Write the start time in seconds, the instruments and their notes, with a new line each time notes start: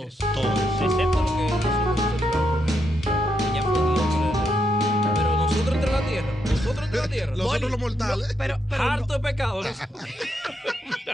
0.20 tonewheel organ G#1 G#4, ride
0.43 hollow-body jazz guitar G#3 C4 D#4 G4, tonewheel organ G4, ride
0.56 snare, hi-hat pedal, ride
0.78 hollow-body jazz guitar F3 A3 D#4 F#4, tonewheel organ F#4, ride
0.91 tonewheel organ F1, ride
1.13 tonewheel organ D#4, kick, ride
1.26 tonewheel organ A1, hi-hat pedal
1.48 tonewheel organ F4, snare, ride
1.61 tonewheel organ A#1 G#4, hollow-body jazz guitar G#3 C#4 F4, ride
1.86 tonewheel organ F#4
1.97 tonewheel organ G#4, snare, hi-hat pedal, ride
2.19 tonewheel organ A#4, ride
2.32 tonewheel organ D#2, hollow-body jazz guitar D#3 C#4 G4 C5, ride
2.68 snare, hi-hat pedal, ride
3.03 tonewheel organ G#1 G#4, hollow-body jazz guitar G3 C4, ride
3.08 hollow-body jazz guitar D#4
3.27 tonewheel organ G4
3.39 snare, hi-hat pedal, ride
3.61 ride
3.65 tonewheel organ F#4
3.74 tonewheel organ D#2, hollow-body jazz guitar G3 C4 D#4, ride
3.96 tonewheel organ D#4, snare, ride
4.10 hi-hat pedal
4.32 tonewheel organ A#1 G4, snare
4.45 tonewheel organ G#2 G#4, ride
4.80 snare, hi-hat pedal, ride
5.03 hollow-body jazz guitar G3 C4 D#4, ride
5.15 tonewheel organ D#2, ride
5.51 snare, hi-hat pedal, ride
5.74 hollow-body jazz guitar G3 C4 D#4
5.86 tonewheel organ G#1, hollow-body jazz guitar G3, kick, crash
5.92 hollow-body jazz guitar C4
5.97 hollow-body jazz guitar D#4
6.45 snare
6.51 kick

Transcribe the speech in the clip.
Todos, todos. Excepto los que asumen un celibato, una vez así. Que ya fue Dios que le. le- pero nosotros entre la tierra, nosotros entre la tierra. Nosotros los mortales. Pero, pero Harto de pecado. ¿no?